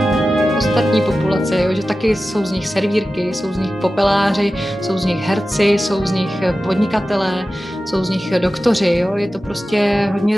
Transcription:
0.00 1.31 G#3 loud
0.00 1.31 C4 loud
0.00 1.07 G#4 loud
0.00 1.31 G#5 loud
0.00 snare medium
0.12 0.53 D#2 medium
0.12 0.24 D#5 loud
0.12 concert bass drum medium
0.12 snare medium
0.35 0.45 G#3 medium
0.35 0.45 C4 medium
0.35 0.45 D#4 medium
0.35 0.60 C#5 medium
0.35 snare medium
0.48 snare medium
0.61 1.02 G#2 medium
0.61 1.08 C5 medium
0.61 concert bass drum medium
0.61 snare medium
0.84 0.93 G#3 medium
0.84 0.93 C4 medium
0.84 0.93 D#4 medium
1.10 1.51 D#2 medium
1.10 1.59 A#4 medium
1.10 1.56 A#4 medium
1.10 concert bass drum medium
1.10 snare medium
1.34 1.43 G#3 medium
1.34 1.43 C4 medium
1.34 1.43 D#4 medium
1.58 2.00 G#2 medium
1.58 2.09 C4 medium
1.58 2.53 G#4 soft
1.58 1.70 G#4 medium
1.58 2.53 C5 soft
1.58 concert bass drum medium
1.82 1.91 G#3 soft
1.82 1.92 C4 soft
1.82 1.92 D#4 soft
1.82 2.06 G4 medium
1.82 snare soft
2.07 2.49 D#2 soft
2.07 3.06 G#3 soft
2.07 2.59 F4 medium
2.07 concert bass drum medium
2.32 2.41 G#3 soft
2.32 2.41 C4 soft
2.32 2.42 D#4 soft
2.32 snare soft
2.57 2.98 G#2 soft
2.57 3.32 D#4 medium
2.57 3.51 G#4 soft
2.57 3.51 C5 soft
2.57 concert bass drum medium
2.81 2.90 G#3 soft
2.81 2.90 C4 soft
2.81 2.91 D#4 soft
2.81 snare soft
3.05 3.47 D#2 soft
3.05 3.53 C4 soft
3.05 concert bass drum medium
3.30 3.39 G#3 soft
3.30 3.39 C4 soft
3.30 3.39 D#4 soft
3.30 4.04 G#4 medium
3.30 snare soft
3.54 3.96 G#2 medium
3.54 4.05 F4 medium
3.54 4.50 G#4 soft
3.54 4.49 C5 soft
3.54 concert bass drum medium
3.78 3.87 G#3 soft
3.78 3.87 C4 soft
3.78 3.88 D#4 soft
3.78 snare soft
4.03 4.45 D#2 medium
4.03 4.53 D#4 soft
4.03 4.16 A#4 medium
4.03 concert bass drum medium
4.27 4.37 G#3 soft
4.27 4.37 C4 soft
4.27 4.37 D#4 soft
4.27 4.40 C5 medium
4.27 snare soft
4.53 4.94 G#2 medium
4.53 4.99 C#4 medium
4.53 5.48 G#4 medium
4.53 5.04 C#5 medium
4.53 5.52 F5 medium
4.53 concert bass drum medium
4.77 4.86 G#3 soft
4.77 4.86 C#4 medium
4.77 4.86 F4 medium
4.77 snare soft
5.02 5.43 G#2 medium
5.02 5.48 G#3 medium
5.02 5.53 C5 medium
5.02 concert bass drum medium
5.26 5.35 G#3 medium
5.26 5.36 C#4 soft
5.26 5.35 F4 soft
5.26 snare soft
5.51 5.92 D#2 medium
5.51 6.51 G3 medium
5.51 6.00 A#4 medium
5.51 5.76 A#4 medium
5.51 5.97 D#5 medium
5.51 concert bass drum medium
5.76 5.85 G3 medium
5.76 5.85 A#3 medium
5.76 5.85 D#4 medium
5.76 5.87 G#4 medium
5.76 snare soft
6.00 6.41 A#1 medium
6.00 6.51 G4 medium
6.00 6.47 A#4 medium
6.00 6.12 D#5 medium
6.00 concert bass drum medium
6.24 6.34 G3 soft
6.24 6.34 A#3 medium
6.24 6.34 D#4 soft
6.24 6.36 C#5 medium
6.24 snare soft
6.49 6.90 F2 medium
6.49 7.01 A#3 medium
6.49 7.01 F4 medium
6.49 7.46 G#4 medium
6.49 7.43 C5 medium
6.49 concert bass drum medium
6.73 6.83 G#3 soft
6.73 6.83 C4 soft
6.73 snare soft
6.98 7.36 C2 medium
6.98 7.48 G#3 medium
6.98 7.23 G4 medium
6.98 concert bass drum medium
7.22 7.31 G#3 soft
7.22 7.31 C4 soft
7.22 7.50 G#4 medium
7.22 snare soft
7.46 7.88 D#2 soft
7.46 7.91 A#3 soft
7.46 8.41 G#4 soft
7.46 8.45 A#4 soft
7.46 8.95 A#4 medium
7.46 concert bass drum medium
7.71 7.80 G#3 soft
7.71 7.80 A#3 soft
7.71 7.80 D#4 soft
7.71 snare soft
7.96 8.37 A#1 soft
7.96 8.07 D#4 medium
7.96 concert bass drum medium
8.20 8.30 G#3 soft
8.20 8.30 A#3 soft
8.20 8.32 C#4 soft
8.20 8.30 D#4 soft
8.20 snare soft
8.44 8.86 D#2 soft
8.44 8.90 C4 medium
8.44 9.19 G4 soft
8.44 9.15 A#4 soft
8.44 concert bass drum medium
8.44 snare soft
8.70 8.79 G3 soft
8.70 8.79 A#3 soft
8.70 8.79 D#4 soft
8.94 9.35 A#1 soft
8.94 9.40 A#3 soft
8.94 concert bass drum medium
8.94 snare soft
9.19 9.28 G3 soft
9.19 9.28 A#3 soft
9.19 9.28 D#4 soft
9.42 9.84 C#2 soft
9.42 10.27 C#4 medium
9.42 10.27 F4 soft
9.42 9.70 A#4 medium
9.42 10.27 C#5 soft
9.42 concert bass drum medium
9.68 9.77 G#3 soft
9.68 9.77 C#4 soft
9.68 9.77 F4 soft
9.68 9.92 G#4 medium
9.68 snare soft
9.93 10.27 G#1 soft
9.93 10.27 G4 medium
9.93 concert bass drum medium
10.17 10.26 G#3 soft
10.17 10.26 C#4 soft
10.17 10.26 F4 soft
10.17 snare soft

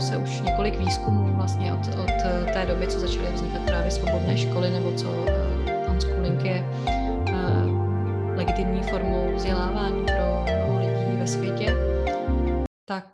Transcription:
0.00 0.45 C3 loud
0.00 0.44 D3 medium
0.00 0.46 A#3 medium
0.00 0.46 C4 medium
0.00 0.44 F4 medium
0.00 0.44 G4 medium
0.47 0.79 G1 loud
0.47 10.03 D3 medium
0.47 3.64 A3 medium
0.47 10.03 A#3 medium
0.47 10.03 F4 medium
0.47 6.83 G4 medium
0.47 0.85 F5 loud
0.78 0.94 G2 loud
0.87 1.63 G5 medium
0.92 1.07 G1 medium
1.07 2.03 G2 loud
2.08 2.65 G1 loud
2.08 2.45 F5 loud
2.48 3.24 E5 medium
2.67 3.06 G1 loud
3.07 3.65 G1 loud
3.67 4.09 A#1 loud
3.67 5.26 G3 medium
3.67 4.05 D5 loud
4.07 4.27 F2 loud
4.07 4.83 E5 loud
4.28 5.24 A#2 loud
5.27 5.66 C2 loud
5.27 6.86 C4 medium
5.27 5.65 D5 loud
5.67 6.05 F5 medium
5.88 6.26 C2 loud
6.28 6.85 C3 loud
6.87 7.19 G1 loud
6.87 10.04 A3 medium
6.87 12.66 G4 medium
6.87 7.25 F5 loud
6.87 8.08 G5 loud
7.08 8.26 A4 medium
7.18 7.34 G2 loud
7.27 8.48 G4 medium
7.27 8.03 G5 medium
7.33 7.47 G1 loud
7.48 8.44 G2 loud
7.48 8.68 F4 medium
7.87 9.07 G3 medium
8.28 8.66 A4 medium
8.47 9.05 G1 loud
8.47 8.85 F5 loud
8.47 9.67 G5 loud
8.68 9.86 A4 medium
8.87 10.07 G4 medium
8.87 9.63 E5 medium
9.07 9.46 G1 loud
9.07 10.07 F4 medium
9.47 10.05 G1 loud
9.47 10.07 G3 medium
9.87 10.07 A4 medium
10.07 10.49 A#1 loud
10.07 12.66 D3 medium
10.07 11.66 G3 medium
10.07 12.66 A#3 medium
10.07 12.66 F4 medium
10.07 10.45 D5 loud
10.07 11.27 G5 loud
10.27 11.46 D5 medium
10.47 10.67 F2 loud
10.47 11.68 A#4 loud
10.47 11.23 E5 medium
10.68 11.63 A#2 loud
10.68 11.68 G4 medium
11.08 11.68 A#3 medium
11.47 11.67 D5 medium
11.67 12.06 C2 loud
11.67 12.66 C4 medium
11.67 12.66 C5 loud
11.67 12.05 D5 loud
11.88 12.66 F4 medium
12.07 12.66 D4 medium
12.07 12.45 F5 medium
12.27 12.66 C2 loud
12.27 12.66 C4 medium

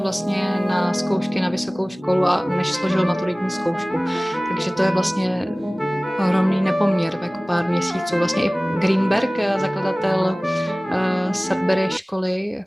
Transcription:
0.06 0.31 E1 medium
0.06 1.81 G#3 medium
0.06 1.79 B3 medium
0.11 1.59 G#4 medium
0.49 0.74 B1 medium
0.92 1.38 E1 medium
1.37 1.70 B1 medium
1.98 2.22 D2 medium
2.03 2.30 A4 medium
2.21 2.30 F3 soft
2.21 2.29 D4 soft
2.29 2.50 B4 medium
2.42 2.66 D2 medium
2.48 2.70 A4 loud
2.65 2.74 F3 soft
2.65 2.73 D4 medium
2.73 2.92 C5 medium
2.86 3.10 E2 medium
2.90 3.05 C5 medium
2.90 2.96 D5 loud
3.03 3.13 D5 loud
3.10 3.18 G#3 medium
3.10 3.17 E4 medium
3.14 3.30 A4 medium
3.29 3.62 B1 medium
3.29 3.69 G#4 medium
3.51 3.60 G#3 medium
3.51 3.58 E4 soft
3.71 3.79 G#3 medium
3.71 3.78 E4 medium
3.71 3.92 G#4 medium
3.89 4.13 F2 medium
3.89 3.98 A4 medium
3.97 4.08 B4 medium
4.07 4.36 A4 loud
4.13 4.22 A3 medium
4.13 4.21 F4 medium
4.32 4.56 D#2 medium
4.32 4.59 B4 medium
4.56 4.67 A3 medium
4.56 4.64 F4 medium
4.56 4.75 A4 medium
4.76 5.00 E2 medium
4.76 5.21 B4 medium
5.00 5.08 G#3 medium
5.00 5.09 E4 medium
5.21 5.52 B1 medium
5.44 5.51 G#3 medium
5.44 5.51 E4 medium
5.59 5.69 G#3 medium
5.59 5.67 E4 medium
5.79 6.02 D2 medium
5.79 6.05 A4 loud
6.03 6.13 A3 medium
6.03 6.10 F4 medium
6.03 6.24 B4 medium
6.22 6.46 D#2 medium
6.22 6.46 A4 loud
6.45 6.55 A3 medium
6.45 6.54 F4 medium
6.45 6.64 C5 medium
6.64 6.88 E2 medium
6.64 6.92 D5 loud
6.89 6.98 G#3 medium
6.89 6.96 E4 medium
6.89 7.12 A4 medium
7.09 7.41 B1 medium
7.09 7.49 G#4 medium
7.27 7.38 G#3 medium
7.27 7.35 E4 soft
7.49 7.57 G#3 medium
7.49 7.56 E4 medium
7.49 7.70 G#4 medium
7.66 7.90 F2 medium
7.66 7.92 A4 loud
7.90 7.98 A3 medium
7.90 7.98 F4 medium
7.90 8.10 F4 medium
8.09 8.33 D#2 medium
8.09 8.35 C5 loud
8.34 8.42 A3 medium
8.34 8.41 F4 medium
8.34 8.54 D5 medium
8.53 8.77 E2 medium
8.53 8.78 B4 medium
8.75 8.85 G#3 medium
8.75 8.83 E4 soft
8.75 8.91 A4 medium
8.90 8.96 C5 medium
8.95 9.30 B1 medium
8.95 9.40 B4 medium
9.18 9.25 G#3 soft
9.18 9.26 E4 soft
9.37 9.44 G#3 medium
9.37 9.46 E4 soft
9.55 9.80 D2 medium
9.55 9.78 A4 medium
9.77 9.87 A3 soft
9.77 9.87 F4 medium
9.77 9.98 B4 medium
9.97 10.22 A1 medium
9.97 10.24 A4 loud
10.21 10.31 A3 medium
10.21 10.29 F4 medium
10.21 10.41 C5 medium
10.42 10.66 E2 medium
10.42 10.69 D5 loud
10.64 10.72 G#3 medium
10.64 10.74 E4 medium
10.64 10.86 A4 medium
10.84 11.16 B1 medium
10.84 11.24 G#4 loud
11.06 11.13 G#3 medium
11.06 11.15 E4 soft
11.24 11.31 G#3 medium
11.24 11.33 E4 medium
11.24 11.45 G#4 medium
11.43 11.67 F2 medium
11.43 11.94 A4 medium
11.65 11.73 A3 soft
11.70 11.77 F4 medium
11.86 11.97 D#2 medium
11.92 11.97 B4 medium

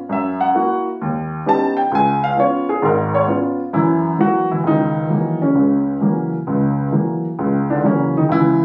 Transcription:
0.09 0.48 F#2 medium
0.09 0.39 E5 medium
0.41 0.82 F#5 medium
0.55 0.86 A#3 medium
0.55 0.86 E4 soft
0.55 0.86 F#4 medium
1.01 1.40 D#2 medium
1.46 1.77 B3 medium
1.46 1.77 C#4 soft
1.46 1.77 D#4 medium
1.46 1.77 G4 medium
1.46 1.76 A5 medium
1.77 1.91 G5 medium
1.91 2.31 C#2 medium
1.91 2.22 G#5 loud
2.24 2.38 F5 medium
2.37 2.68 B3 medium
2.37 2.68 C#4 medium
2.37 2.69 F4 medium
2.37 2.67 C#5 medium
2.69 2.83 G#4 medium
2.82 3.22 G#1 medium
2.82 3.22 G#2 medium
2.82 3.13 A#4 medium
3.15 3.23 C#5 medium
3.28 3.59 B3 medium
3.28 3.59 C#4 soft
3.28 3.59 F4 medium
3.73 4.13 F#2 medium
3.73 4.17 E3 medium
3.73 4.16 E4 medium
4.18 4.50 E3 soft
4.18 4.50 F#3 soft
4.18 4.50 A#3 medium
4.18 4.47 F#4 medium
4.51 4.57 E3 medium
4.51 4.56 E4 medium
4.64 5.04 C#2 medium
4.64 5.37 D#4 medium
4.68 5.38 D#3 medium
5.09 5.41 E3 soft
5.09 5.41 F#3 soft
5.09 5.42 A#3 medium
5.42 6.28 C#3 medium
5.42 6.28 C#4 medium
5.55 5.95 C#2 medium
6.01 6.33 E3 soft
6.01 6.33 F#3 soft
6.01 6.33 A#3 medium
6.47 6.87 C#2 medium
6.47 6.86 C#3 medium
6.92 7.24 E3 soft
6.92 7.24 F#3 soft
6.92 7.24 A#3 medium
7.39 7.78 C#2 medium
7.70 7.77 D3 medium
7.70 7.75 D4 medium
7.84 8.15 E3 medium
7.84 8.15 F#3 soft
7.84 8.15 A#3 medium
7.84 8.16 C#4 medium
7.88 8.14 C#3 medium
8.17 8.23 D#3 medium
8.17 8.22 D#4 medium
8.29 8.65 C#2 medium
8.29 8.65 C#3 medium
8.29 8.65 E4 loud
8.33 8.65 E3 medium

